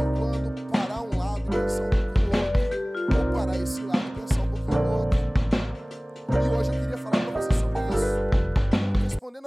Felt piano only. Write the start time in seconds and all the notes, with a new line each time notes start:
Already playing: C3 C4 A#4 D5
0.00 D#4
1.48 G3 D4 F4
1.53 A4 B4
3.08 C3 C4 D#4
3.14 A#4 D5
4.68 D3 A#3 C4
4.74 A4 D5
6.29 C3 C4 D#4
6.34 A#4 D5
7.12 F4 D5
7.35 G4 D#5
7.75 A#4 G5
7.88 G3 D4 F4
7.94 A4 A#4
8.02 B4